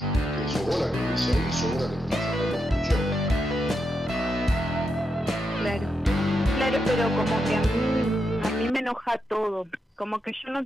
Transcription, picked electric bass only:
Already playing: G1
0.15 D2
0.54 E1
0.93 B1
1.33 E1
1.72 E1
2.11 A1
2.50 E1
2.91 G1
3.30 D2
3.69 E1
4.09 B1
4.48 E1
4.88 E1
5.27 A1
5.67 E1
6.06 G1
6.46 D2
6.86 G1
7.25 E1
7.64 A1
8.04 A1
8.44 D2

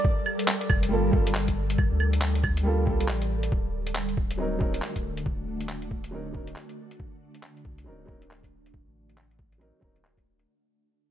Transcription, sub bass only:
0.70 F1
0.92 G1
1.13 G1
1.91 D2
2.87 C2
3.09 A1
3.52 D1
4.96 D1
5.26 D1
7.65 C2
7.86 D1
8.09 D1
8.87 A1
9.82 D1

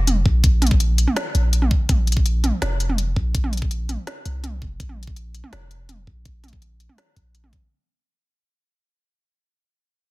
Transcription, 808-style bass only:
Already playing: F1
0.26 A#1
0.44 A#1
1.35 A#1
1.89 A#1
2.62 F1
3.16 A#1
3.35 A#1
4.25 C2
4.62 F1
4.80 A#1
5.53 F1
6.07 A#1
6.25 A#1
7.16 A#1

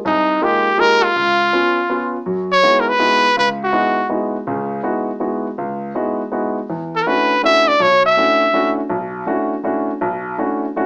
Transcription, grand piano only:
0.05 C2
0.41 G#3 A#3 D#4 F4 G4
0.78 G#3 A#3 D#4 F4 G4
1.16 C#2
1.53 B3 C#4 F4
1.90 B3 C#4 F4
2.26 F#2 F#3
2.63 G#3 B3 D#4 E4 F#4
2.99 G#3 B3 D#4 E4 F#4
3.36 C#2
3.72 G#3 B3 D#4 E4 F#4
4.09 G#3 B3 D#4 E4 F#4
4.47 C#2 C#3
4.83 G#3 B3 D#4 E4 F#4
5.20 G#3 B3 D#4 E4 F#4
5.58 C#2
5.95 G#3 B3 D#4 E4 F#4
6.32 G#3 B3 D#4 E4 F#4
6.69 E2 E3
7.06 A3 C#4 D4 E4 F#4
7.43 A3 C#4 D4 E4 F#4
7.80 B1
8.17 A3 C#4 D4 E4 F#4
8.53 A3 C#4 D4 E4 F#4
8.89 B1
9.26 A3 C#4 D4 E4 F#4
9.64 A3 C#4 D4 E4 F#4
10.01 B1
10.38 A3 C#4 D4 E4 F#4
10.76 A3 C#4 D4 E4 F#4

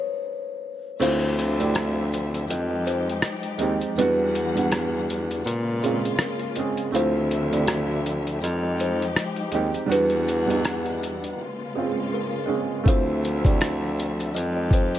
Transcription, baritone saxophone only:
1.01 D2
2.48 F2
3.60 D#2
3.96 E2
5.45 A#2
6.93 D2
8.42 F2
9.53 D#2
9.90 E2
12.86 D2
14.35 F2

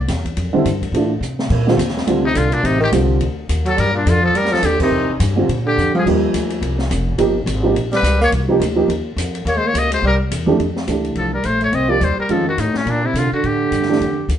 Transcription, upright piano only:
0.53 D3 G3 C4 E4
0.94 E3 A3 D4 F4
1.67 D3 G3 C4 F4
2.07 D3 G3 C4 F4
2.92 D3 G3 C4 F4
5.36 D3 G3 C4 F4
6.06 F3 A#3 D#4 G4
7.18 F3 A#3 D#4 G4
7.63 F3 A#3 D#4 G4
8.48 F3 A#3 D#4 G4
8.76 F3 A#3 D#4 G4
10.46 F2 E3 A3 D4 G4
10.87 E3 A3 D4 G4
11.88 F3 A#3 D#4 G4
12.29 D#3 G#3 C#4 F4
13.89 E3 A3 D4 G4

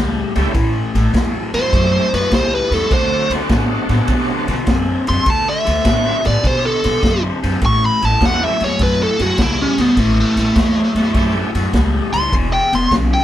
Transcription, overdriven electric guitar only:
Already playing: A2 G3
0.36 A2 G3
0.54 A2 E3
0.94 A2 E3
1.13 A2 F#3
1.55 A2 F#3
1.74 A2 F#3
2.13 A2 F#3
2.32 A2 G3
2.71 A2 G3
2.90 D3 A3
3.31 D3 A3
3.49 D3 B3
3.90 D3 B3
4.09 D3 B3
4.50 D3 B3
4.68 D3 C4
5.07 D3 C4
5.26 D3 A3
5.65 D3 A3
5.85 D3 B3
6.24 D3 B3
6.43 D3 B3
6.84 D3 B3
7.01 D3 C4
7.43 D3 C4
7.62 A2 E3
8.02 A2 E3
8.21 A2 F#3
8.60 A2 F#3
8.80 A2 F#3
9.19 A2 F#3
9.38 A2 G3
9.78 A2 G3
9.98 A2 E3
10.38 A2 E3
10.56 A2 F#3
10.97 A2 F#3
11.16 A2 F#3
11.55 A2 F#3
11.75 A2 G3
12.15 A2 G3
12.32 E2 B2
12.72 E2 B2
12.92 E2 C#3

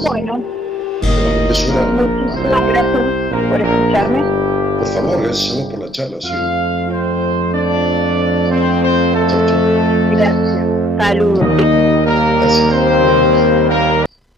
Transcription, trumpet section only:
1.02 D#5
1.67 A#4
2.33 C5
3.31 A#4
3.62 A#4
3.96 G4
6.24 F5
6.90 C5
7.53 D5
8.50 C5
8.82 C5
9.14 A4
11.41 D#5
12.06 A#4
12.70 C5
13.68 A#4
14.02 D#5

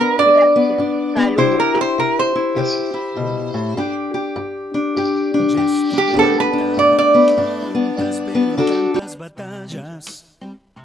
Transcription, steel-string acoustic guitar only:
Already playing: G2 B3 D4 B4
0.18 G2 D4
0.56 B3
0.78 G2 D4
1.17 B3
1.38 C3 E4 G4
1.76 G4
1.98 C3
2.36 E4
2.56 C3 G4
2.94 E4
3.17 B2
3.54 A2
3.77 G2 D4 G4
4.14 G4
4.36 G2
4.74 D4
4.96 G2 G4
5.34 D4
5.57 G2 G4
5.93 D4
6.15 G2 B3 D4
6.53 D4
6.77 G2
7.15 B3
7.37 G2 D4
7.75 B3
7.98 G2 D4
8.35 B3
8.57 D3 D4 F#4 A4
8.94 F#4

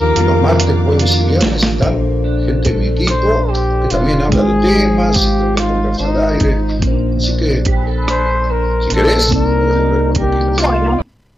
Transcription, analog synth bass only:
Already playing: D#2
0.17 F2
1.42 A1
1.83 A#1
3.92 F1
4.33 G#1
6.00 G#1
6.41 G#1
6.83 A#1
8.92 A#1
9.33 C2

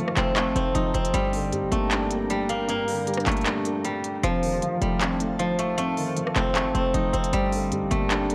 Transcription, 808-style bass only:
0.17 F1
0.47 G1
0.56 F1
0.75 F1
0.94 F1
1.14 G1
1.52 G2
1.63 G1
1.72 G1
3.27 G1
4.23 F1
4.82 F1
6.36 F1
6.66 G1
6.75 F1
6.94 F1
7.14 F1
7.33 G1
7.72 G2
7.82 G1
7.91 G1

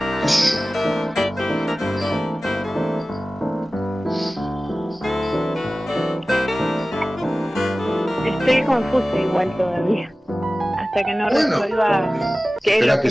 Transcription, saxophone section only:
Already playing: G3 D4 E4 A#4
0.42 A#3 E4 G4 C5
0.74 D4 G4 A#4 E5
1.16 A#3 E4 G4 D5
1.37 A#3 E4 G4 C5
1.67 G3 D4 E4 A#4
1.79 A#3 E4 G4 C5
1.99 A#3 E4 G4 D5
2.42 A#3 E4 G4 C5
2.64 G3 D4 E4 A4
5.03 F#3 C4 E4 A4
5.55 A3 E4 F#4 B4
5.86 C4 F#4 A4 D5
6.29 A#3 E4 G4 C5
6.48 G3 D4 E4 A#4
6.92 G3 D4 E4 A4
7.18 F4
7.24 E3 A#3 D4 G4
7.55 A3 D4 F4 B4
7.76 F3 B3 D4 A4
8.07 G3 D4 E4 A#4
8.38 A#3 E4 G4 C5
8.62 C#5
8.71 C4 F#4 A4 D5

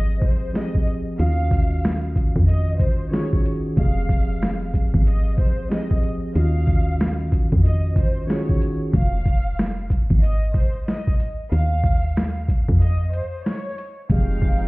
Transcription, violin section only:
Already playing: D#5
0.22 C5
0.55 D#5
1.19 F5
2.48 D#5
2.78 C5
3.11 C#5
3.78 F5
5.07 D#5
5.39 C5
5.72 D#5
6.35 F5
7.65 D#5
7.98 C5
8.29 C#5
8.95 F5
10.22 D#5
10.55 C5
10.87 D#5
11.51 F5
12.80 D#5
13.12 C5
13.44 C#5
14.11 F5

